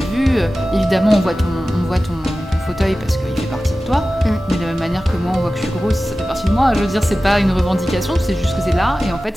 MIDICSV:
0, 0, Header, 1, 7, 480
1, 0, Start_track
1, 0, Key_signature, 0, "minor"
1, 0, Tempo, 563910
1, 466, Time_signature, 4, 2, 24, 8
1, 7865, End_track
2, 0, Start_track
2, 0, Title_t, "Glockenspiel"
2, 0, Program_c, 0, 9
2, 0, Note_on_c, 0, 86, 84
2, 430, Note_off_c, 0, 86, 0
2, 474, Note_on_c, 0, 88, 92
2, 916, Note_off_c, 0, 88, 0
2, 2641, Note_on_c, 0, 84, 72
2, 3320, Note_off_c, 0, 84, 0
2, 3353, Note_on_c, 0, 88, 97
2, 3573, Note_off_c, 0, 88, 0
2, 3597, Note_on_c, 0, 86, 76
2, 4278, Note_off_c, 0, 86, 0
2, 4546, Note_on_c, 0, 84, 75
2, 5232, Note_off_c, 0, 84, 0
2, 5276, Note_on_c, 0, 88, 93
2, 5382, Note_off_c, 0, 88, 0
2, 5517, Note_on_c, 0, 86, 79
2, 6197, Note_off_c, 0, 86, 0
2, 6458, Note_on_c, 0, 84, 77
2, 7147, Note_off_c, 0, 84, 0
2, 7187, Note_on_c, 0, 88, 82
2, 7409, Note_off_c, 0, 88, 0
2, 7424, Note_on_c, 0, 89, 82
2, 7865, Note_off_c, 0, 89, 0
2, 7865, End_track
3, 0, Start_track
3, 0, Title_t, "Vibraphone"
3, 0, Program_c, 1, 11
3, 0, Note_on_c, 1, 74, 100
3, 476, Note_on_c, 1, 76, 109
3, 490, Note_off_c, 1, 74, 0
3, 918, Note_off_c, 1, 76, 0
3, 2641, Note_on_c, 1, 72, 89
3, 3355, Note_on_c, 1, 76, 110
3, 3375, Note_off_c, 1, 72, 0
3, 3590, Note_on_c, 1, 74, 95
3, 3598, Note_off_c, 1, 76, 0
3, 4274, Note_off_c, 1, 74, 0
3, 4554, Note_on_c, 1, 72, 92
3, 5267, Note_on_c, 1, 76, 101
3, 5291, Note_off_c, 1, 72, 0
3, 5374, Note_off_c, 1, 76, 0
3, 5513, Note_on_c, 1, 74, 96
3, 6195, Note_off_c, 1, 74, 0
3, 6473, Note_on_c, 1, 72, 95
3, 7187, Note_on_c, 1, 76, 98
3, 7209, Note_off_c, 1, 72, 0
3, 7432, Note_off_c, 1, 76, 0
3, 7437, Note_on_c, 1, 77, 114
3, 7865, Note_off_c, 1, 77, 0
3, 7865, End_track
4, 0, Start_track
4, 0, Title_t, "Tine electric piano"
4, 0, Program_c, 2, 4
4, 214, Note_on_c, 2, 59, 74
4, 220, Note_on_c, 2, 64, 77
4, 225, Note_on_c, 2, 43, 65
4, 227, Note_on_c, 2, 67, 72
4, 229, Note_on_c, 2, 71, 84
4, 700, Note_off_c, 2, 59, 0
4, 703, Note_off_c, 2, 64, 0
4, 706, Note_off_c, 2, 67, 0
4, 707, Note_off_c, 2, 71, 0
4, 815, Note_on_c, 2, 59, 75
4, 819, Note_on_c, 2, 64, 68
4, 827, Note_on_c, 2, 67, 72
4, 832, Note_on_c, 2, 71, 85
4, 911, Note_off_c, 2, 43, 0
4, 978, Note_off_c, 2, 59, 0
4, 980, Note_off_c, 2, 64, 0
4, 984, Note_off_c, 2, 67, 0
4, 987, Note_off_c, 2, 71, 0
4, 1064, Note_on_c, 2, 59, 94
4, 1070, Note_on_c, 2, 64, 86
4, 1074, Note_on_c, 2, 67, 90
4, 1081, Note_on_c, 2, 71, 101
4, 1697, Note_off_c, 2, 59, 0
4, 1700, Note_off_c, 2, 64, 0
4, 1702, Note_off_c, 2, 67, 0
4, 1706, Note_off_c, 2, 71, 0
4, 1905, Note_on_c, 2, 79, 74
4, 2023, Note_on_c, 2, 76, 71
4, 2129, Note_off_c, 2, 79, 0
4, 2138, Note_off_c, 2, 76, 0
4, 2142, Note_on_c, 2, 79, 72
4, 2149, Note_on_c, 2, 76, 70
4, 2258, Note_off_c, 2, 79, 0
4, 2259, Note_off_c, 2, 76, 0
4, 2269, Note_on_c, 2, 76, 69
4, 2381, Note_on_c, 2, 60, 86
4, 2389, Note_on_c, 2, 64, 80
4, 2393, Note_on_c, 2, 45, 72
4, 2393, Note_on_c, 2, 69, 84
4, 2400, Note_on_c, 2, 72, 99
4, 2495, Note_off_c, 2, 76, 0
4, 2621, Note_off_c, 2, 60, 0
4, 2624, Note_off_c, 2, 64, 0
4, 2626, Note_off_c, 2, 69, 0
4, 2630, Note_off_c, 2, 72, 0
4, 2741, Note_on_c, 2, 60, 72
4, 2746, Note_on_c, 2, 64, 68
4, 2750, Note_on_c, 2, 69, 70
4, 2756, Note_on_c, 2, 72, 84
4, 2901, Note_off_c, 2, 60, 0
4, 2904, Note_off_c, 2, 64, 0
4, 2906, Note_off_c, 2, 69, 0
4, 2909, Note_off_c, 2, 72, 0
4, 2982, Note_on_c, 2, 60, 78
4, 2986, Note_on_c, 2, 64, 72
4, 2992, Note_on_c, 2, 69, 67
4, 2994, Note_on_c, 2, 74, 89
4, 3075, Note_off_c, 2, 45, 0
4, 3616, Note_off_c, 2, 60, 0
4, 3619, Note_off_c, 2, 64, 0
4, 3621, Note_off_c, 2, 69, 0
4, 3623, Note_off_c, 2, 74, 0
4, 4302, Note_on_c, 2, 60, 89
4, 4304, Note_on_c, 2, 64, 77
4, 4305, Note_on_c, 2, 45, 81
4, 4309, Note_on_c, 2, 69, 80
4, 4315, Note_on_c, 2, 72, 95
4, 4541, Note_off_c, 2, 60, 0
4, 4542, Note_off_c, 2, 64, 0
4, 4545, Note_off_c, 2, 69, 0
4, 4548, Note_off_c, 2, 72, 0
4, 4663, Note_on_c, 2, 60, 81
4, 4666, Note_on_c, 2, 64, 67
4, 4670, Note_on_c, 2, 69, 69
4, 4676, Note_on_c, 2, 72, 83
4, 4823, Note_off_c, 2, 60, 0
4, 4824, Note_off_c, 2, 64, 0
4, 4826, Note_off_c, 2, 69, 0
4, 4829, Note_off_c, 2, 72, 0
4, 4908, Note_on_c, 2, 60, 78
4, 4913, Note_on_c, 2, 64, 69
4, 4917, Note_on_c, 2, 69, 72
4, 4919, Note_on_c, 2, 72, 89
4, 4992, Note_off_c, 2, 45, 0
4, 5540, Note_off_c, 2, 60, 0
4, 5542, Note_off_c, 2, 64, 0
4, 5544, Note_off_c, 2, 69, 0
4, 5545, Note_off_c, 2, 72, 0
4, 5971, Note_on_c, 2, 60, 80
4, 5977, Note_on_c, 2, 65, 76
4, 5982, Note_on_c, 2, 69, 75
4, 5984, Note_on_c, 2, 72, 93
4, 6458, Note_off_c, 2, 60, 0
4, 6461, Note_off_c, 2, 65, 0
4, 6463, Note_off_c, 2, 69, 0
4, 6464, Note_off_c, 2, 72, 0
4, 6572, Note_on_c, 2, 60, 77
4, 6577, Note_on_c, 2, 65, 68
4, 6583, Note_on_c, 2, 69, 73
4, 6586, Note_on_c, 2, 72, 84
4, 6737, Note_off_c, 2, 60, 0
4, 6739, Note_off_c, 2, 65, 0
4, 6742, Note_off_c, 2, 69, 0
4, 6743, Note_off_c, 2, 72, 0
4, 6810, Note_on_c, 2, 60, 75
4, 6816, Note_on_c, 2, 65, 76
4, 6820, Note_on_c, 2, 68, 62
4, 6824, Note_on_c, 2, 72, 91
4, 6877, Note_on_c, 2, 69, 74
4, 6878, Note_off_c, 2, 68, 0
4, 7449, Note_off_c, 2, 60, 0
4, 7452, Note_off_c, 2, 65, 0
4, 7456, Note_off_c, 2, 72, 0
4, 7482, Note_off_c, 2, 69, 0
4, 7865, End_track
5, 0, Start_track
5, 0, Title_t, "Upright bass"
5, 0, Program_c, 3, 32
5, 225, Note_on_c, 3, 31, 98
5, 324, Note_off_c, 3, 31, 0
5, 345, Note_on_c, 3, 32, 103
5, 444, Note_off_c, 3, 32, 0
5, 465, Note_on_c, 3, 31, 102
5, 663, Note_off_c, 3, 31, 0
5, 710, Note_on_c, 3, 35, 90
5, 906, Note_off_c, 3, 35, 0
5, 949, Note_on_c, 3, 33, 92
5, 1146, Note_off_c, 3, 33, 0
5, 1192, Note_on_c, 3, 33, 90
5, 1387, Note_off_c, 3, 33, 0
5, 1426, Note_on_c, 3, 31, 102
5, 1624, Note_off_c, 3, 31, 0
5, 1670, Note_on_c, 3, 31, 92
5, 1965, Note_off_c, 3, 31, 0
5, 2149, Note_on_c, 3, 33, 85
5, 2246, Note_off_c, 3, 33, 0
5, 2275, Note_on_c, 3, 34, 95
5, 2370, Note_off_c, 3, 34, 0
5, 2390, Note_on_c, 3, 33, 101
5, 2586, Note_off_c, 3, 33, 0
5, 2628, Note_on_c, 3, 36, 97
5, 2825, Note_off_c, 3, 36, 0
5, 2874, Note_on_c, 3, 33, 97
5, 3068, Note_off_c, 3, 33, 0
5, 3112, Note_on_c, 3, 33, 104
5, 3307, Note_off_c, 3, 33, 0
5, 3347, Note_on_c, 3, 31, 104
5, 3544, Note_off_c, 3, 31, 0
5, 3586, Note_on_c, 3, 31, 91
5, 3883, Note_off_c, 3, 31, 0
5, 4068, Note_on_c, 3, 33, 91
5, 4166, Note_off_c, 3, 33, 0
5, 4181, Note_on_c, 3, 34, 92
5, 4282, Note_off_c, 3, 34, 0
5, 4306, Note_on_c, 3, 33, 105
5, 4504, Note_off_c, 3, 33, 0
5, 4549, Note_on_c, 3, 36, 90
5, 4746, Note_off_c, 3, 36, 0
5, 4793, Note_on_c, 3, 33, 92
5, 4988, Note_off_c, 3, 33, 0
5, 5031, Note_on_c, 3, 33, 88
5, 5227, Note_off_c, 3, 33, 0
5, 5509, Note_on_c, 3, 31, 96
5, 5805, Note_off_c, 3, 31, 0
5, 5985, Note_on_c, 3, 29, 104
5, 6084, Note_off_c, 3, 29, 0
5, 6105, Note_on_c, 3, 30, 102
5, 6204, Note_off_c, 3, 30, 0
5, 6229, Note_on_c, 3, 29, 103
5, 6425, Note_off_c, 3, 29, 0
5, 6704, Note_on_c, 3, 31, 102
5, 6902, Note_off_c, 3, 31, 0
5, 6946, Note_on_c, 3, 31, 85
5, 7143, Note_off_c, 3, 31, 0
5, 7182, Note_on_c, 3, 29, 94
5, 7380, Note_off_c, 3, 29, 0
5, 7423, Note_on_c, 3, 29, 88
5, 7720, Note_off_c, 3, 29, 0
5, 7865, End_track
6, 0, Start_track
6, 0, Title_t, "Muted upright bass strokes"
6, 5393, Note_on_c, 9, 29, 49
6, 5478, Note_off_c, 9, 29, 0
6, 7865, End_track
7, 0, Start_track
7, 0, Title_t, "Drums"
7, 0, Note_on_c, 9, 38, 104
7, 82, Note_off_c, 9, 38, 0
7, 222, Note_on_c, 9, 51, 62
7, 225, Note_on_c, 9, 36, 120
7, 307, Note_off_c, 9, 51, 0
7, 310, Note_off_c, 9, 36, 0
7, 339, Note_on_c, 9, 63, 71
7, 424, Note_off_c, 9, 63, 0
7, 465, Note_on_c, 9, 51, 67
7, 550, Note_off_c, 9, 51, 0
7, 704, Note_on_c, 9, 51, 61
7, 710, Note_on_c, 9, 62, 50
7, 789, Note_off_c, 9, 51, 0
7, 795, Note_off_c, 9, 62, 0
7, 940, Note_on_c, 9, 63, 75
7, 947, Note_on_c, 9, 51, 77
7, 956, Note_on_c, 9, 38, 122
7, 1026, Note_off_c, 9, 63, 0
7, 1032, Note_off_c, 9, 51, 0
7, 1042, Note_off_c, 9, 38, 0
7, 1185, Note_on_c, 9, 51, 58
7, 1189, Note_on_c, 9, 36, 97
7, 1270, Note_off_c, 9, 51, 0
7, 1274, Note_off_c, 9, 36, 0
7, 1430, Note_on_c, 9, 51, 66
7, 1434, Note_on_c, 9, 62, 45
7, 1434, Note_on_c, 9, 64, 69
7, 1515, Note_off_c, 9, 51, 0
7, 1519, Note_off_c, 9, 62, 0
7, 1519, Note_off_c, 9, 64, 0
7, 1669, Note_on_c, 9, 36, 99
7, 1670, Note_on_c, 9, 51, 64
7, 1672, Note_on_c, 9, 62, 54
7, 1754, Note_off_c, 9, 36, 0
7, 1755, Note_off_c, 9, 51, 0
7, 1757, Note_off_c, 9, 62, 0
7, 1911, Note_on_c, 9, 51, 67
7, 1913, Note_on_c, 9, 63, 71
7, 1922, Note_on_c, 9, 38, 106
7, 1996, Note_off_c, 9, 51, 0
7, 1999, Note_off_c, 9, 63, 0
7, 2007, Note_off_c, 9, 38, 0
7, 2145, Note_on_c, 9, 51, 62
7, 2147, Note_on_c, 9, 36, 97
7, 2230, Note_off_c, 9, 51, 0
7, 2232, Note_off_c, 9, 36, 0
7, 2267, Note_on_c, 9, 63, 75
7, 2352, Note_off_c, 9, 63, 0
7, 2388, Note_on_c, 9, 36, 107
7, 2390, Note_on_c, 9, 51, 69
7, 2474, Note_off_c, 9, 36, 0
7, 2475, Note_off_c, 9, 51, 0
7, 2628, Note_on_c, 9, 36, 89
7, 2628, Note_on_c, 9, 51, 64
7, 2637, Note_on_c, 9, 62, 49
7, 2713, Note_off_c, 9, 36, 0
7, 2713, Note_off_c, 9, 51, 0
7, 2722, Note_off_c, 9, 62, 0
7, 2861, Note_on_c, 9, 63, 69
7, 2867, Note_on_c, 9, 51, 78
7, 2877, Note_on_c, 9, 38, 123
7, 2947, Note_off_c, 9, 63, 0
7, 2952, Note_off_c, 9, 51, 0
7, 2962, Note_off_c, 9, 38, 0
7, 3103, Note_on_c, 9, 51, 60
7, 3107, Note_on_c, 9, 62, 36
7, 3110, Note_on_c, 9, 36, 96
7, 3189, Note_off_c, 9, 51, 0
7, 3192, Note_off_c, 9, 62, 0
7, 3195, Note_off_c, 9, 36, 0
7, 3230, Note_on_c, 9, 38, 34
7, 3315, Note_off_c, 9, 38, 0
7, 3346, Note_on_c, 9, 36, 87
7, 3346, Note_on_c, 9, 62, 51
7, 3349, Note_on_c, 9, 51, 64
7, 3431, Note_off_c, 9, 62, 0
7, 3432, Note_off_c, 9, 36, 0
7, 3434, Note_off_c, 9, 51, 0
7, 3583, Note_on_c, 9, 51, 64
7, 3588, Note_on_c, 9, 36, 99
7, 3588, Note_on_c, 9, 62, 57
7, 3588, Note_on_c, 9, 64, 76
7, 3668, Note_off_c, 9, 51, 0
7, 3673, Note_off_c, 9, 36, 0
7, 3673, Note_off_c, 9, 62, 0
7, 3673, Note_off_c, 9, 64, 0
7, 3828, Note_on_c, 9, 51, 73
7, 3832, Note_on_c, 9, 63, 72
7, 3839, Note_on_c, 9, 38, 108
7, 3913, Note_off_c, 9, 51, 0
7, 3917, Note_off_c, 9, 63, 0
7, 3924, Note_off_c, 9, 38, 0
7, 4068, Note_on_c, 9, 51, 63
7, 4153, Note_off_c, 9, 51, 0
7, 4188, Note_on_c, 9, 63, 71
7, 4273, Note_off_c, 9, 63, 0
7, 4307, Note_on_c, 9, 36, 108
7, 4307, Note_on_c, 9, 51, 68
7, 4392, Note_off_c, 9, 36, 0
7, 4392, Note_off_c, 9, 51, 0
7, 4544, Note_on_c, 9, 51, 59
7, 4552, Note_on_c, 9, 62, 50
7, 4629, Note_off_c, 9, 51, 0
7, 4638, Note_off_c, 9, 62, 0
7, 4777, Note_on_c, 9, 63, 71
7, 4786, Note_on_c, 9, 51, 78
7, 4796, Note_on_c, 9, 38, 123
7, 4862, Note_off_c, 9, 63, 0
7, 4871, Note_off_c, 9, 51, 0
7, 4881, Note_off_c, 9, 38, 0
7, 5023, Note_on_c, 9, 62, 33
7, 5024, Note_on_c, 9, 51, 61
7, 5028, Note_on_c, 9, 36, 99
7, 5108, Note_off_c, 9, 62, 0
7, 5109, Note_off_c, 9, 51, 0
7, 5113, Note_off_c, 9, 36, 0
7, 5150, Note_on_c, 9, 38, 34
7, 5236, Note_off_c, 9, 38, 0
7, 5261, Note_on_c, 9, 62, 47
7, 5261, Note_on_c, 9, 64, 69
7, 5266, Note_on_c, 9, 51, 68
7, 5346, Note_off_c, 9, 62, 0
7, 5346, Note_off_c, 9, 64, 0
7, 5351, Note_off_c, 9, 51, 0
7, 5391, Note_on_c, 9, 38, 36
7, 5476, Note_off_c, 9, 38, 0
7, 5502, Note_on_c, 9, 51, 66
7, 5502, Note_on_c, 9, 62, 56
7, 5505, Note_on_c, 9, 36, 96
7, 5587, Note_off_c, 9, 51, 0
7, 5587, Note_off_c, 9, 62, 0
7, 5591, Note_off_c, 9, 36, 0
7, 5738, Note_on_c, 9, 63, 73
7, 5742, Note_on_c, 9, 51, 71
7, 5753, Note_on_c, 9, 38, 107
7, 5823, Note_off_c, 9, 63, 0
7, 5827, Note_off_c, 9, 51, 0
7, 5838, Note_off_c, 9, 38, 0
7, 5981, Note_on_c, 9, 51, 64
7, 5984, Note_on_c, 9, 36, 120
7, 6066, Note_off_c, 9, 51, 0
7, 6069, Note_off_c, 9, 36, 0
7, 6105, Note_on_c, 9, 63, 76
7, 6190, Note_off_c, 9, 63, 0
7, 6221, Note_on_c, 9, 51, 72
7, 6306, Note_off_c, 9, 51, 0
7, 6460, Note_on_c, 9, 51, 61
7, 6462, Note_on_c, 9, 36, 92
7, 6467, Note_on_c, 9, 62, 53
7, 6545, Note_off_c, 9, 51, 0
7, 6547, Note_off_c, 9, 36, 0
7, 6552, Note_off_c, 9, 62, 0
7, 6692, Note_on_c, 9, 63, 70
7, 6700, Note_on_c, 9, 51, 73
7, 6710, Note_on_c, 9, 38, 127
7, 6777, Note_off_c, 9, 63, 0
7, 6785, Note_off_c, 9, 51, 0
7, 6795, Note_off_c, 9, 38, 0
7, 6939, Note_on_c, 9, 51, 61
7, 6945, Note_on_c, 9, 36, 97
7, 7024, Note_off_c, 9, 51, 0
7, 7030, Note_off_c, 9, 36, 0
7, 7065, Note_on_c, 9, 38, 35
7, 7150, Note_off_c, 9, 38, 0
7, 7181, Note_on_c, 9, 36, 98
7, 7183, Note_on_c, 9, 51, 65
7, 7188, Note_on_c, 9, 62, 46
7, 7266, Note_off_c, 9, 36, 0
7, 7268, Note_off_c, 9, 51, 0
7, 7273, Note_off_c, 9, 62, 0
7, 7420, Note_on_c, 9, 51, 65
7, 7423, Note_on_c, 9, 36, 96
7, 7424, Note_on_c, 9, 62, 55
7, 7424, Note_on_c, 9, 64, 82
7, 7505, Note_off_c, 9, 51, 0
7, 7508, Note_off_c, 9, 36, 0
7, 7509, Note_off_c, 9, 62, 0
7, 7509, Note_off_c, 9, 64, 0
7, 7658, Note_on_c, 9, 63, 70
7, 7660, Note_on_c, 9, 51, 67
7, 7671, Note_on_c, 9, 38, 102
7, 7743, Note_off_c, 9, 63, 0
7, 7745, Note_off_c, 9, 51, 0
7, 7756, Note_off_c, 9, 38, 0
7, 7865, End_track
0, 0, End_of_file